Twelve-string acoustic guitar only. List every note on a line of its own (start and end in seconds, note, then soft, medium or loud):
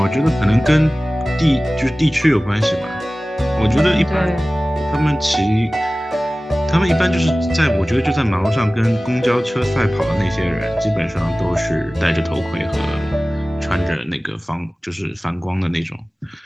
0.00 0.25 F#3 medium
0.00 0.27 A3 medium
0.00 0.27 D4 medium
0.00 0.27 F#4 medium
0.26 0.65 F#3 medium
0.26 0.65 B3 medium
0.26 0.66 D4 medium
0.26 0.66 F#4 medium
0.65 1.26 B2 medium
0.65 1.26 F#3 medium
0.65 1.27 B3 medium
0.65 1.26 D4 medium
0.65 1.25 F#4 medium
1.26 1.66 B3 soft
1.26 1.65 D4 medium
1.26 1.63 F#4 medium
1.65 2.60 B3 soft
1.65 2.62 D4 medium
1.65 2.63 F#4 medium
2.60 2.99 F#3 medium
2.60 3.00 B3 medium
2.60 3.01 D4 medium
2.60 3.01 F#4 medium
3.00 3.37 F#3 medium
3.00 3.38 B3 medium
3.00 3.39 D4 medium
3.00 3.39 F#4 medium
3.38 3.77 F#3 medium
3.38 3.78 B3 medium
3.38 3.78 D4 medium
3.38 3.78 F#4 medium
3.77 4.38 D3 medium
3.77 4.39 A3 medium
3.77 4.38 D4 medium
3.77 4.37 F#4 medium
4.38 4.77 A3 soft
4.38 4.76 D4 medium
4.38 4.75 F#4 medium
4.76 5.72 A3 soft
4.76 5.73 D4 medium
4.76 5.72 F#4 medium
5.73 6.09 D3 medium
5.73 6.11 A3 medium
5.73 6.12 D4 medium
5.73 6.12 F#4 medium
6.11 6.49 D3 medium
6.11 6.50 A3 medium
6.11 6.51 D4 medium
6.11 6.52 F#4 medium
6.50 6.89 D3 medium
6.50 6.89 A3 medium
6.50 6.90 D4 medium
6.50 6.90 F#4 medium
6.89 7.50 E2 medium
6.89 7.50 B2 medium
6.89 7.50 E3 medium
6.89 7.50 G3 medium
6.89 7.49 B3 medium
6.89 7.47 G4 medium
7.49 7.89 E3 soft
7.49 7.88 G3 soft
7.49 7.87 B3 medium
7.49 7.86 G4 medium
7.87 8.83 E3 soft
7.87 8.83 G3 soft
7.87 8.84 B3 soft
7.87 8.84 G4 soft
8.84 9.22 E3 medium
8.84 9.23 G3 medium
8.84 9.23 B3 medium
8.84 9.24 G4 medium
9.23 9.61 E3 medium
9.23 9.62 G3 medium
9.23 9.63 B3 medium
9.23 9.63 G4 medium
9.62 10.01 E3 medium
9.62 10.02 G3 medium
9.62 10.02 B3 medium
9.62 10.02 G4 medium
10.01 10.61 A2 medium
10.01 10.62 E3 medium
10.01 10.62 A3 medium
10.01 10.62 C#4 medium
10.01 10.60 E4 medium
10.61 11.16 A3 soft
10.61 11.17 C#4 soft
10.61 11.18 E4 soft
11.16 11.94 E3 medium
11.16 11.95 A3 medium
11.16 11.95 C#4 medium
11.16 11.96 E4 medium
11.95 12.33 E3 soft
11.95 12.34 A3 medium
11.95 12.34 C#4 medium
11.95 12.35 E4 medium
12.34 12.73 E3 soft
12.34 12.72 A3 medium
12.34 12.74 C#4 medium
12.34 12.73 E4 medium
12.72 13.74 D3 medium
12.72 13.72 F#3 medium
12.72 13.74 A3 medium
12.72 13.72 D4 medium
12.72 13.70 E4 medium
13.71 13.96 A3 soft
13.71 13.96 D4 soft
13.71 13.96 E4 soft